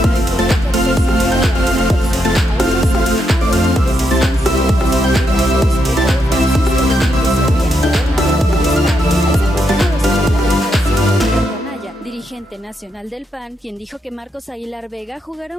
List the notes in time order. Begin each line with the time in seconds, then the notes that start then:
Already playing: C4
0.04 F1 F3 A3 C4 F4 C5 F5 F6, kick, closed hi-hat, ride
0.15 open hi-hat
0.27 open hi-hat, ride
0.39 F1 A3 C4 F4 C5 A5 A6, closed hi-hat
0.50 kick, clap, closed hi-hat, ride
0.62 closed hi-hat
0.73 F1 A3 C4 F4 C5 F5 F6, open hi-hat, ride
0.85 closed hi-hat
0.97 kick, closed hi-hat, ride
1.08 cross-stick, closed hi-hat
1.20 open hi-hat, ride
1.32 F1 A3 C4 F4 C5 G5 G6, closed hi-hat
1.43 kick, clap, closed hi-hat, ride
1.55 F1 A3 C4 F4 C5 F5 F6, closed hi-hat
1.67 open hi-hat, ride
1.78 F1 A3 C4 F4 C5 F5 F6, closed hi-hat
1.90 F1 A3 C4 F4 C5 F5 F6, kick, closed hi-hat, ride
2.02 closed hi-hat
2.13 open hi-hat, ride
2.25 F1 A3 C4 F4 C5 A5 A6, closed hi-hat
2.36 kick, clap, closed hi-hat, ride
2.48 closed hi-hat
2.60 F1 A3 C4 F4 C5 F5 F6, cross-stick, open hi-hat, ride
2.71 closed hi-hat
2.83 kick, closed hi-hat, ride
2.95 cross-stick, closed hi-hat
3.06 open hi-hat, ride
3.18 clap, open hi-hat
3.29 kick, clap, closed hi-hat, ride
3.41 F1 A3 C4 F4 C5 D5 D6, closed hi-hat
3.53 F2 A3 C4 F4 C5 F5 F6, open hi-hat, ride
3.64 closed hi-hat
3.76 C2 C3 G3 C4 E4 G4 C5 E5 E6, kick, closed hi-hat, ride
3.88 open hi-hat
3.99 open hi-hat, ride
4.11 C2 G3 C4 E4 C5 A5 A6, closed hi-hat
4.22 kick, clap, closed hi-hat, ride
4.34 closed hi-hat
4.46 C2 G3 C4 E4 C5 E5 E6, cross-stick, open hi-hat, ride
4.57 closed hi-hat
4.69 kick, closed hi-hat, ride
4.81 cross-stick, closed hi-hat
4.92 open hi-hat, ride
5.04 C2 G3 C4 E4 C5 G5 G6, closed hi-hat
5.15 kick, clap, closed hi-hat, ride
5.27 C2 G3 C4 E4 C5 E5 E6, closed hi-hat
5.39 open hi-hat, ride
5.50 C2 G3 C4 E4 C5 E5 E6, closed hi-hat
5.62 C2 G3 C4 E4 C5 E5 E6, kick, closed hi-hat, ride
5.74 closed hi-hat
5.85 open hi-hat, ride
5.97 C2 G3 C4 E4 C5 A5 A6, closed hi-hat
6.08 kick, clap, closed hi-hat, ride
6.20 closed hi-hat
6.32 C2 G3 C4 E4 C5 E5 E6, open hi-hat, ride
6.43 closed hi-hat
6.55 kick, closed hi-hat, ride
6.67 cross-stick, closed hi-hat
6.78 open hi-hat, ride
6.90 C2 G3 C4 E4 C5 G5 G6, clap, open hi-hat
7.02 kick, clap, closed hi-hat, ride
7.13 C2 G3 C4 E4 C5 E5 E6, closed hi-hat
7.25 open hi-hat, ride
7.36 C2 G3 C4 E4 C5 E5 E6, closed hi-hat
7.48 D2 D3 F3 D4 E4 A4 E6, kick, closed hi-hat, ride
7.60 open hi-hat
7.71 open hi-hat, ride
7.83 D2 F3 D4 E4 A4 G5 G6, closed hi-hat
7.94 kick, clap, closed hi-hat, ride
8.06 closed hi-hat
8.18 D2 F3 D4 E4 A4 E5 E6, cross-stick, open hi-hat, ride
8.29 closed hi-hat
8.41 kick, closed hi-hat, ride
8.53 cross-stick, closed hi-hat
8.64 open hi-hat, ride
8.76 D2 F3 D4 E4 A4 F5 F6, closed hi-hat
8.88 kick, clap, closed hi-hat, ride
8.99 D2 F3 D4 E4 A4 E5 E6, closed hi-hat
9.11 open hi-hat, ride
9.22 D2 F3 D4 E4 A4 E5 E6, closed hi-hat
9.34 G1 G3 D4 F4 B4 F5 F6, kick, closed hi-hat, ride
9.46 closed hi-hat
9.57 open hi-hat, ride
9.69 G1 G3 D4 F4 B4 A5 A6, closed hi-hat
9.81 kick, clap, closed hi-hat, ride
9.92 closed hi-hat
10.04 G1 G3 D4 F4 B4 F5 F6, open hi-hat, ride
10.16 closed hi-hat
10.27 kick, closed hi-hat, ride
10.39 cross-stick, closed hi-hat
10.50 open hi-hat, ride
10.62 clap, open hi-hat
10.74 kick, clap, closed hi-hat, ride
10.85 G2 G3 D4 F4 B4 E5 E6, closed hi-hat
10.97 G2 G3 D4 F4 B4 F5 F6, open hi-hat, ride
11.09 closed hi-hat
11.20 A1 A3 C4 E4 B4 C5 E5 E6, snare